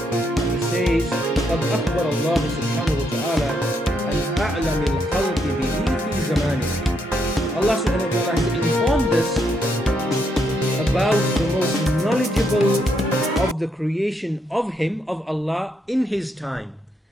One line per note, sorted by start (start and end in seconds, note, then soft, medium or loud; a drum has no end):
0.00 3.83 C#3 medium
0.00 1.09 A#3 medium
0.00 3.83 A#3 medium
0.00 1.09 C#4 medium
0.00 1.09 F4 medium
0.00 3.83 F4 medium
0.00 1.85 A#4 medium
0.00 1.09 C5 loud
0.12 0.21 A#2 medium
0.12 0.63 F4 loud
0.12 open hi-hat medium
0.24 closed hi-hat medium
0.37 0.56 A#1 medium
0.37 kick loud
0.37 snare loud
0.37 closed hi-hat medium
0.50 closed hi-hat medium
0.62 0.81 A#2 medium
0.62 1.22 A#4 loud
0.62 open hi-hat loud
0.74 closed hi-hat medium
0.86 1.06 A#1 medium
0.86 kick loud
0.86 closed hi-hat medium
0.99 closed hi-hat medium
1.12 1.21 A#2 medium
1.12 1.59 A#3 loud
1.12 1.59 C#4 medium
1.12 1.59 F4 medium
1.12 1.59 C5 loud
1.12 open hi-hat medium
1.20 1.36 G#4 loud
1.24 closed hi-hat medium
1.36 1.56 A#1 loud
1.36 1.68 G#4 loud
1.36 kick loud
1.36 snare loud
1.36 closed hi-hat medium
1.49 closed hi-hat medium
1.61 1.81 A#2 medium
1.61 1.84 A#3 medium
1.61 1.84 C#4 medium
1.61 1.84 F4 medium
1.61 1.84 C5 medium
1.61 open hi-hat loud
1.70 1.87 D#4 medium
1.75 closed hi-hat soft
1.87 1.96 A#1 loud
1.87 3.09 A#3 medium
1.87 3.09 C#4 medium
1.87 3.09 F4 medium
1.87 2.33 F4 medium
1.87 3.09 C5 loud
1.87 3.85 C5 medium
1.87 kick loud
1.87 closed hi-hat medium
1.98 closed hi-hat medium
2.11 2.21 A#2 medium
2.11 open hi-hat medium
2.24 closed hi-hat medium
2.36 2.56 A#1 medium
2.36 kick loud
2.36 snare loud
2.36 closed hi-hat medium
2.49 closed hi-hat medium
2.62 2.81 A#2 medium
2.62 open hi-hat medium
2.74 closed hi-hat soft
2.87 3.06 A#1 medium
2.87 kick loud
2.87 closed hi-hat loud
2.99 closed hi-hat soft
3.11 3.21 A#2 medium
3.11 open hi-hat loud
3.25 open hi-hat medium
3.37 3.47 A#1 loud
3.37 kick loud
3.37 snare loud
3.49 3.59 A#3 medium
3.49 3.59 C#4 medium
3.49 3.59 F4 medium
3.49 3.59 C5 loud
3.49 closed hi-hat medium
3.61 3.71 A#2 medium
3.61 3.84 A#3 medium
3.61 3.84 C#4 medium
3.61 3.84 F4 medium
3.61 3.84 C5 loud
3.61 open hi-hat loud
3.74 closed hi-hat medium
3.86 3.96 F2 loud
3.86 7.83 F3 medium
3.86 7.83 G#3 medium
3.86 5.09 G#3 medium
3.86 5.09 F4 medium
3.86 5.09 G4 medium
3.86 5.09 C5 loud
3.86 5.85 G5 medium
3.86 kick loud
3.86 closed hi-hat medium
3.98 closed hi-hat medium
4.11 4.21 F1 medium
4.11 4.63 F4 loud
4.11 open hi-hat loud
4.24 closed hi-hat soft
4.37 4.56 F2 medium
4.37 kick loud
4.37 snare loud
4.37 closed hi-hat medium
4.49 closed hi-hat medium
4.62 4.81 F1 medium
4.62 5.22 A#4 loud
4.62 open hi-hat loud
4.73 closed hi-hat medium
4.87 5.06 F2 medium
4.87 kick loud
4.87 closed hi-hat loud
5.00 closed hi-hat soft
5.11 5.21 F1 medium
5.11 5.59 G#3 medium
5.11 5.59 F4 medium
5.11 5.59 G4 medium
5.11 5.59 C5 loud
5.11 open hi-hat loud
5.20 5.36 G#4 loud
5.25 closed hi-hat medium
5.36 5.56 F2 loud
5.36 5.71 G#4 loud
5.36 kick loud
5.36 snare loud
5.36 closed hi-hat medium
5.50 closed hi-hat soft
5.62 5.81 F1 medium
5.62 5.84 G#3 medium
5.62 5.84 F4 medium
5.62 5.84 G4 medium
5.62 5.84 C5 medium
5.62 open hi-hat loud
5.70 5.87 D#4 medium
5.74 closed hi-hat soft
5.87 5.96 F2 loud
5.87 7.09 G#3 medium
5.87 9.83 F4 medium
5.87 7.09 F4 medium
5.87 6.33 F4 medium
5.87 7.09 G4 medium
5.87 7.09 C5 loud
5.87 kick loud
5.87 closed hi-hat medium
5.99 closed hi-hat medium
6.12 6.21 F1 medium
6.12 open hi-hat loud
6.24 closed hi-hat medium
6.36 6.56 F2 medium
6.36 kick loud
6.36 snare loud
6.36 closed hi-hat medium
6.50 closed hi-hat medium
6.62 6.81 F1 medium
6.62 open hi-hat loud
6.74 closed hi-hat soft
6.86 6.96 F2 loud
6.86 kick loud
6.86 closed hi-hat medium
6.98 closed hi-hat medium
7.11 7.31 F1 medium
7.11 7.59 G#3 loud
7.11 7.59 F4 medium
7.11 7.59 G4 medium
7.11 7.59 C5 loud
7.11 open hi-hat loud
7.24 open hi-hat medium
7.37 7.46 F2 loud
7.37 kick loud
7.37 snare loud
7.49 closed hi-hat medium
7.62 7.71 F1 medium
7.62 7.84 G#3 medium
7.62 7.84 F4 medium
7.62 7.84 G4 medium
7.62 7.84 C5 medium
7.62 open hi-hat loud
7.75 closed hi-hat soft
7.86 7.96 A#1 loud
7.86 9.85 C#3 medium
7.86 9.85 A#3 medium
7.86 9.09 A#3 medium
7.86 9.09 C#4 medium
7.86 9.09 F4 medium
7.86 9.85 A#4 medium
7.86 9.09 C5 loud
7.86 kick loud
7.86 closed hi-hat medium
7.99 closed hi-hat medium
8.11 8.21 A#2 medium
8.11 8.63 F4 loud
8.11 open hi-hat loud
8.24 closed hi-hat medium
8.36 8.56 A#1 medium
8.36 kick loud
8.36 snare loud
8.36 closed hi-hat loud
8.49 closed hi-hat medium
8.62 8.81 A#2 medium
8.62 9.39 A#4 loud
8.62 open hi-hat loud
8.74 closed hi-hat medium
8.87 9.06 A#1 medium
8.87 kick loud
8.87 closed hi-hat loud
8.99 closed hi-hat medium
9.12 9.21 A#2 medium
9.12 9.59 A#3 medium
9.12 9.59 C#4 medium
9.12 9.59 F4 medium
9.12 9.59 C5 loud
9.12 open hi-hat loud
9.25 closed hi-hat medium
9.36 9.56 A#1 loud
9.36 9.60 F4 loud
9.36 kick loud
9.36 snare loud
9.36 closed hi-hat medium
9.49 closed hi-hat medium
9.61 9.81 A#2 medium
9.61 9.84 A#3 medium
9.61 9.84 C#4 medium
9.61 9.84 F4 medium
9.61 11.33 G4 loud
9.61 9.84 C5 medium
9.61 open hi-hat loud
9.74 closed hi-hat medium
9.86 9.96 C2 loud
9.86 11.85 D#3 medium
9.86 11.85 G3 medium
9.86 11.09 G3 medium
9.86 11.09 C4 medium
9.86 11.09 D#4 medium
9.86 11.85 G4 medium
9.86 11.85 C5 medium
9.86 11.09 C5 loud
9.86 kick loud
9.86 closed hi-hat loud
9.99 closed hi-hat medium
10.11 10.21 C3 medium
10.11 snare medium
10.11 open hi-hat loud
10.24 closed hi-hat medium
10.36 10.56 C2 medium
10.36 kick loud
10.36 snare loud
10.36 closed hi-hat medium
10.49 closed hi-hat medium
10.62 10.81 C3 medium
10.62 open hi-hat loud
10.74 closed hi-hat medium
10.86 11.06 C2 medium
10.86 kick loud
10.86 closed hi-hat loud
10.99 closed hi-hat medium
11.11 11.31 C3 loud
11.11 11.59 G3 medium
11.11 11.59 C4 medium
11.11 11.59 D#4 medium
11.11 11.59 C5 loud
11.11 open hi-hat loud
11.24 open hi-hat medium
11.36 11.56 C2 medium
11.36 kick loud
11.36 snare loud
11.36 closed hi-hat loud
11.49 closed hi-hat medium
11.61 11.71 C3 loud
11.61 11.84 G3 medium
11.61 11.84 C4 medium
11.61 11.84 D#4 medium
11.61 11.84 C5 medium
11.61 open hi-hat loud
11.74 snare medium
11.74 closed hi-hat medium
11.86 11.96 C2 loud
11.86 13.51 D#3 medium
11.86 13.09 G3 medium
11.86 13.51 G3 medium
11.86 13.09 C4 medium
11.86 13.51 C4 medium
11.86 13.09 D#4 medium
11.86 13.51 G4 medium
11.86 13.09 C5 loud
11.86 13.51 C5 medium
11.86 kick loud
11.86 closed hi-hat loud
11.86 riser medium
11.86 cabasa medium
11.99 closed hi-hat medium
11.99 cabasa soft
12.12 12.21 C3 medium
12.12 open hi-hat medium
12.12 high tom medium
12.24 closed hi-hat medium
12.24 cabasa medium
12.36 12.56 C2 medium
12.36 kick loud
12.36 snare loud
12.36 closed hi-hat medium
12.36 cabasa medium
12.49 closed hi-hat medium
12.49 cabasa soft
12.61 12.81 C3 medium
12.61 open hi-hat loud
12.61 high tom medium
12.74 closed hi-hat medium
12.74 cabasa medium
12.87 13.06 C2 medium
12.87 kick loud
12.87 closed hi-hat loud
12.87 cabasa medium
12.99 closed hi-hat medium
12.99 high tom medium
12.99 cabasa soft
13.11 13.21 C3 medium
13.11 13.51 G3 loud
13.11 13.51 C4 medium
13.11 13.51 D#4 medium
13.11 13.51 C5 loud
13.11 open hi-hat loud
13.24 closed hi-hat medium
13.24 cabasa medium
13.36 13.51 C2 loud
13.36 kick loud
13.36 snare loud
13.36 closed hi-hat medium
13.36 cabasa medium